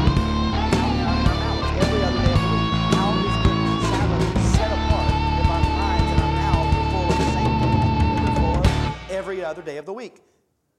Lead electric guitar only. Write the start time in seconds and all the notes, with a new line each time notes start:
0.00 C5
0.53 A4
1.08 C5
1.27 D5
1.62 C5
1.80 D5
2.17 D5
2.35 C#5
4.54 A4
8.65 A4